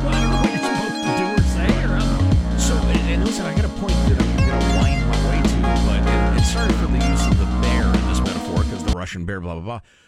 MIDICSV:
0, 0, Header, 1, 6, 480
1, 0, Start_track
1, 0, Tempo, 625000
1, 1779, Time_signature, 4, 2, 24, 8
1, 6860, End_track
2, 0, Start_track
2, 0, Title_t, "Analog synth lead"
2, 0, Program_c, 0, 81
2, 102, Note_on_c, 0, 80, 99
2, 218, Note_off_c, 0, 80, 0
2, 250, Note_on_c, 0, 80, 103
2, 699, Note_off_c, 0, 80, 0
2, 728, Note_on_c, 0, 80, 97
2, 1060, Note_off_c, 0, 80, 0
2, 3362, Note_on_c, 0, 73, 88
2, 3451, Note_off_c, 0, 73, 0
2, 3603, Note_on_c, 0, 77, 94
2, 3678, Note_off_c, 0, 77, 0
2, 3696, Note_on_c, 0, 77, 91
2, 3835, Note_off_c, 0, 77, 0
2, 4899, Note_on_c, 0, 80, 95
2, 4993, Note_off_c, 0, 80, 0
2, 5046, Note_on_c, 0, 80, 75
2, 5105, Note_off_c, 0, 80, 0
2, 5380, Note_on_c, 0, 77, 90
2, 5473, Note_off_c, 0, 77, 0
2, 5526, Note_on_c, 0, 77, 76
2, 5585, Note_off_c, 0, 77, 0
2, 6860, End_track
3, 0, Start_track
3, 0, Title_t, "Horn section"
3, 0, Program_c, 1, 61
3, 484, Note_on_c, 1, 61, 90
3, 484, Note_on_c, 1, 63, 82
3, 484, Note_on_c, 1, 70, 102
3, 485, Note_on_c, 1, 66, 80
3, 577, Note_off_c, 1, 61, 0
3, 577, Note_off_c, 1, 63, 0
3, 577, Note_off_c, 1, 66, 0
3, 577, Note_off_c, 1, 70, 0
3, 818, Note_on_c, 1, 61, 89
3, 818, Note_on_c, 1, 63, 83
3, 818, Note_on_c, 1, 66, 84
3, 819, Note_on_c, 1, 70, 94
3, 964, Note_off_c, 1, 61, 0
3, 964, Note_off_c, 1, 63, 0
3, 964, Note_off_c, 1, 66, 0
3, 965, Note_off_c, 1, 70, 0
3, 3460, Note_on_c, 1, 61, 79
3, 3460, Note_on_c, 1, 65, 74
3, 3460, Note_on_c, 1, 68, 74
3, 3460, Note_on_c, 1, 70, 91
3, 3605, Note_off_c, 1, 61, 0
3, 3605, Note_off_c, 1, 65, 0
3, 3605, Note_off_c, 1, 68, 0
3, 3605, Note_off_c, 1, 70, 0
3, 4325, Note_on_c, 1, 65, 88
3, 4325, Note_on_c, 1, 70, 100
3, 4326, Note_on_c, 1, 61, 87
3, 4326, Note_on_c, 1, 68, 86
3, 4417, Note_off_c, 1, 65, 0
3, 4417, Note_off_c, 1, 70, 0
3, 4418, Note_off_c, 1, 61, 0
3, 4418, Note_off_c, 1, 68, 0
3, 4656, Note_on_c, 1, 65, 88
3, 4656, Note_on_c, 1, 68, 86
3, 4657, Note_on_c, 1, 61, 91
3, 4657, Note_on_c, 1, 70, 98
3, 4803, Note_off_c, 1, 65, 0
3, 4803, Note_off_c, 1, 68, 0
3, 4804, Note_off_c, 1, 61, 0
3, 4804, Note_off_c, 1, 70, 0
3, 6860, End_track
4, 0, Start_track
4, 0, Title_t, "Analog synth pad"
4, 0, Program_c, 2, 89
4, 0, Note_on_c, 2, 58, 87
4, 0, Note_on_c, 2, 61, 75
4, 0, Note_on_c, 2, 63, 95
4, 1747, Note_off_c, 2, 58, 0
4, 1748, Note_off_c, 2, 63, 0
4, 1776, Note_on_c, 2, 56, 84
4, 1778, Note_on_c, 2, 58, 78
4, 5587, Note_off_c, 2, 56, 0
4, 5589, Note_off_c, 2, 61, 0
4, 5625, Note_on_c, 2, 59, 75
4, 5625, Note_on_c, 2, 63, 94
4, 6860, Note_off_c, 2, 58, 0
4, 6860, Note_off_c, 2, 59, 0
4, 6860, Note_off_c, 2, 63, 0
4, 6860, End_track
5, 0, Start_track
5, 0, Title_t, "Analog synth bass"
5, 0, Program_c, 3, 38
5, 0, Note_on_c, 3, 30, 95
5, 323, Note_off_c, 3, 30, 0
5, 1058, Note_on_c, 3, 35, 100
5, 1283, Note_off_c, 3, 35, 0
5, 1301, Note_on_c, 3, 30, 99
5, 1663, Note_off_c, 3, 30, 0
5, 1686, Note_on_c, 3, 42, 100
5, 1764, Note_off_c, 3, 42, 0
5, 1779, Note_on_c, 3, 34, 92
5, 2142, Note_off_c, 3, 34, 0
5, 2167, Note_on_c, 3, 34, 102
5, 2484, Note_off_c, 3, 34, 0
5, 2982, Note_on_c, 3, 34, 100
5, 3205, Note_off_c, 3, 34, 0
5, 3221, Note_on_c, 3, 34, 100
5, 3343, Note_off_c, 3, 34, 0
5, 3367, Note_on_c, 3, 34, 103
5, 3684, Note_off_c, 3, 34, 0
5, 3698, Note_on_c, 3, 32, 100
5, 4164, Note_off_c, 3, 32, 0
5, 4181, Note_on_c, 3, 34, 106
5, 4885, Note_off_c, 3, 34, 0
5, 4899, Note_on_c, 3, 34, 98
5, 5263, Note_off_c, 3, 34, 0
5, 5287, Note_on_c, 3, 34, 99
5, 5604, Note_off_c, 3, 34, 0
5, 5619, Note_on_c, 3, 35, 93
5, 5982, Note_off_c, 3, 35, 0
5, 6005, Note_on_c, 3, 35, 97
5, 6323, Note_off_c, 3, 35, 0
5, 6820, Note_on_c, 3, 35, 100
5, 6860, Note_off_c, 3, 35, 0
5, 6860, End_track
6, 0, Start_track
6, 0, Title_t, "Drums"
6, 4, Note_on_c, 9, 46, 21
6, 80, Note_off_c, 9, 46, 0
6, 96, Note_on_c, 9, 37, 54
6, 96, Note_on_c, 9, 46, 70
6, 172, Note_off_c, 9, 37, 0
6, 172, Note_off_c, 9, 46, 0
6, 246, Note_on_c, 9, 46, 30
6, 323, Note_off_c, 9, 46, 0
6, 337, Note_on_c, 9, 38, 119
6, 337, Note_on_c, 9, 46, 41
6, 414, Note_off_c, 9, 38, 0
6, 414, Note_off_c, 9, 46, 0
6, 485, Note_on_c, 9, 37, 37
6, 485, Note_on_c, 9, 46, 19
6, 562, Note_off_c, 9, 37, 0
6, 562, Note_off_c, 9, 46, 0
6, 576, Note_on_c, 9, 46, 74
6, 653, Note_off_c, 9, 46, 0
6, 725, Note_on_c, 9, 46, 13
6, 786, Note_off_c, 9, 46, 0
6, 786, Note_on_c, 9, 46, 18
6, 817, Note_off_c, 9, 46, 0
6, 817, Note_on_c, 9, 46, 42
6, 866, Note_off_c, 9, 46, 0
6, 866, Note_on_c, 9, 46, 26
6, 943, Note_off_c, 9, 46, 0
6, 964, Note_on_c, 9, 46, 21
6, 1041, Note_off_c, 9, 46, 0
6, 1056, Note_on_c, 9, 46, 75
6, 1058, Note_on_c, 9, 36, 113
6, 1132, Note_off_c, 9, 46, 0
6, 1134, Note_off_c, 9, 36, 0
6, 1298, Note_on_c, 9, 38, 123
6, 1298, Note_on_c, 9, 46, 38
6, 1375, Note_off_c, 9, 38, 0
6, 1375, Note_off_c, 9, 46, 0
6, 1445, Note_on_c, 9, 46, 21
6, 1522, Note_off_c, 9, 46, 0
6, 1537, Note_on_c, 9, 46, 72
6, 1614, Note_off_c, 9, 46, 0
6, 1686, Note_on_c, 9, 37, 36
6, 1686, Note_on_c, 9, 46, 32
6, 1762, Note_off_c, 9, 37, 0
6, 1762, Note_off_c, 9, 46, 0
6, 1778, Note_on_c, 9, 36, 119
6, 1778, Note_on_c, 9, 46, 43
6, 1855, Note_off_c, 9, 36, 0
6, 1855, Note_off_c, 9, 46, 0
6, 1927, Note_on_c, 9, 46, 23
6, 2004, Note_off_c, 9, 46, 0
6, 2019, Note_on_c, 9, 46, 75
6, 2096, Note_off_c, 9, 46, 0
6, 2167, Note_on_c, 9, 46, 32
6, 2244, Note_off_c, 9, 46, 0
6, 2262, Note_on_c, 9, 38, 114
6, 2262, Note_on_c, 9, 46, 42
6, 2339, Note_off_c, 9, 38, 0
6, 2339, Note_off_c, 9, 46, 0
6, 2409, Note_on_c, 9, 46, 21
6, 2486, Note_off_c, 9, 46, 0
6, 2503, Note_on_c, 9, 38, 35
6, 2503, Note_on_c, 9, 46, 70
6, 2580, Note_off_c, 9, 38, 0
6, 2580, Note_off_c, 9, 46, 0
6, 2650, Note_on_c, 9, 46, 33
6, 2727, Note_off_c, 9, 46, 0
6, 2739, Note_on_c, 9, 36, 62
6, 2743, Note_on_c, 9, 46, 44
6, 2816, Note_off_c, 9, 36, 0
6, 2820, Note_off_c, 9, 46, 0
6, 2891, Note_on_c, 9, 46, 21
6, 2968, Note_off_c, 9, 46, 0
6, 2984, Note_on_c, 9, 46, 79
6, 3061, Note_off_c, 9, 46, 0
6, 3126, Note_on_c, 9, 36, 106
6, 3132, Note_on_c, 9, 46, 33
6, 3203, Note_off_c, 9, 36, 0
6, 3209, Note_off_c, 9, 46, 0
6, 3224, Note_on_c, 9, 38, 112
6, 3224, Note_on_c, 9, 46, 43
6, 3300, Note_off_c, 9, 38, 0
6, 3300, Note_off_c, 9, 46, 0
6, 3366, Note_on_c, 9, 36, 104
6, 3371, Note_on_c, 9, 46, 21
6, 3443, Note_off_c, 9, 36, 0
6, 3447, Note_off_c, 9, 46, 0
6, 3464, Note_on_c, 9, 37, 40
6, 3538, Note_on_c, 9, 46, 73
6, 3541, Note_off_c, 9, 37, 0
6, 3609, Note_off_c, 9, 46, 0
6, 3609, Note_on_c, 9, 46, 32
6, 3686, Note_off_c, 9, 46, 0
6, 3698, Note_on_c, 9, 36, 112
6, 3703, Note_on_c, 9, 46, 44
6, 3775, Note_off_c, 9, 36, 0
6, 3780, Note_off_c, 9, 46, 0
6, 3848, Note_on_c, 9, 46, 23
6, 3925, Note_off_c, 9, 46, 0
6, 3942, Note_on_c, 9, 37, 55
6, 3942, Note_on_c, 9, 46, 84
6, 4019, Note_off_c, 9, 37, 0
6, 4019, Note_off_c, 9, 46, 0
6, 4090, Note_on_c, 9, 46, 31
6, 4111, Note_off_c, 9, 46, 0
6, 4111, Note_on_c, 9, 46, 26
6, 4135, Note_off_c, 9, 46, 0
6, 4135, Note_on_c, 9, 46, 22
6, 4160, Note_off_c, 9, 46, 0
6, 4160, Note_on_c, 9, 46, 17
6, 4183, Note_off_c, 9, 46, 0
6, 4183, Note_on_c, 9, 38, 114
6, 4183, Note_on_c, 9, 46, 44
6, 4219, Note_off_c, 9, 46, 0
6, 4219, Note_on_c, 9, 46, 12
6, 4256, Note_off_c, 9, 46, 0
6, 4256, Note_on_c, 9, 46, 10
6, 4259, Note_off_c, 9, 38, 0
6, 4294, Note_off_c, 9, 46, 0
6, 4294, Note_on_c, 9, 46, 8
6, 4331, Note_off_c, 9, 46, 0
6, 4331, Note_on_c, 9, 37, 37
6, 4331, Note_on_c, 9, 46, 21
6, 4407, Note_off_c, 9, 37, 0
6, 4407, Note_off_c, 9, 46, 0
6, 4423, Note_on_c, 9, 46, 75
6, 4500, Note_off_c, 9, 46, 0
6, 4570, Note_on_c, 9, 46, 15
6, 4632, Note_off_c, 9, 46, 0
6, 4632, Note_on_c, 9, 46, 20
6, 4663, Note_off_c, 9, 46, 0
6, 4663, Note_on_c, 9, 46, 47
6, 4712, Note_off_c, 9, 46, 0
6, 4712, Note_on_c, 9, 46, 27
6, 4789, Note_off_c, 9, 46, 0
6, 4810, Note_on_c, 9, 46, 21
6, 4886, Note_off_c, 9, 46, 0
6, 4899, Note_on_c, 9, 36, 106
6, 4903, Note_on_c, 9, 46, 73
6, 4939, Note_off_c, 9, 46, 0
6, 4939, Note_on_c, 9, 46, 58
6, 4975, Note_off_c, 9, 36, 0
6, 4978, Note_off_c, 9, 46, 0
6, 4978, Note_on_c, 9, 46, 51
6, 5012, Note_off_c, 9, 46, 0
6, 5012, Note_on_c, 9, 46, 41
6, 5050, Note_off_c, 9, 46, 0
6, 5050, Note_on_c, 9, 46, 33
6, 5073, Note_off_c, 9, 46, 0
6, 5073, Note_on_c, 9, 46, 27
6, 5097, Note_off_c, 9, 46, 0
6, 5097, Note_on_c, 9, 46, 22
6, 5119, Note_off_c, 9, 46, 0
6, 5119, Note_on_c, 9, 46, 19
6, 5142, Note_off_c, 9, 46, 0
6, 5142, Note_on_c, 9, 38, 115
6, 5142, Note_on_c, 9, 46, 44
6, 5219, Note_off_c, 9, 38, 0
6, 5219, Note_off_c, 9, 46, 0
6, 5289, Note_on_c, 9, 46, 10
6, 5352, Note_off_c, 9, 46, 0
6, 5352, Note_on_c, 9, 46, 13
6, 5381, Note_off_c, 9, 46, 0
6, 5381, Note_on_c, 9, 46, 76
6, 5431, Note_off_c, 9, 46, 0
6, 5431, Note_on_c, 9, 46, 18
6, 5508, Note_off_c, 9, 46, 0
6, 5527, Note_on_c, 9, 37, 37
6, 5527, Note_on_c, 9, 46, 33
6, 5603, Note_off_c, 9, 37, 0
6, 5603, Note_off_c, 9, 46, 0
6, 5619, Note_on_c, 9, 36, 113
6, 5620, Note_on_c, 9, 46, 47
6, 5695, Note_off_c, 9, 36, 0
6, 5697, Note_off_c, 9, 46, 0
6, 5768, Note_on_c, 9, 46, 22
6, 5845, Note_off_c, 9, 46, 0
6, 5860, Note_on_c, 9, 46, 79
6, 5937, Note_off_c, 9, 46, 0
6, 6008, Note_on_c, 9, 46, 35
6, 6085, Note_off_c, 9, 46, 0
6, 6099, Note_on_c, 9, 38, 111
6, 6099, Note_on_c, 9, 46, 46
6, 6176, Note_off_c, 9, 38, 0
6, 6176, Note_off_c, 9, 46, 0
6, 6247, Note_on_c, 9, 46, 22
6, 6324, Note_off_c, 9, 46, 0
6, 6341, Note_on_c, 9, 38, 34
6, 6341, Note_on_c, 9, 46, 81
6, 6418, Note_off_c, 9, 38, 0
6, 6418, Note_off_c, 9, 46, 0
6, 6487, Note_on_c, 9, 46, 34
6, 6564, Note_off_c, 9, 46, 0
6, 6578, Note_on_c, 9, 36, 60
6, 6579, Note_on_c, 9, 46, 46
6, 6654, Note_off_c, 9, 36, 0
6, 6655, Note_off_c, 9, 46, 0
6, 6726, Note_on_c, 9, 46, 21
6, 6803, Note_off_c, 9, 46, 0
6, 6820, Note_on_c, 9, 46, 79
6, 6860, Note_off_c, 9, 46, 0
6, 6860, End_track
0, 0, End_of_file